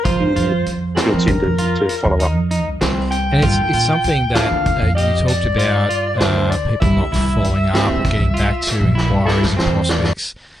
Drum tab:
HH |x-x-x-x-x-x-x-x-x-x-x-|x-x-x-x-x-x-x-x-x-x-x-|x-x-x-x-x-x-x---------|
SD |------o-----------o---|------o-----------o---|--o---o-o---o-o-ooo-oo|
BD |o-------o-------------|o-------o-------------|o-------o-------------|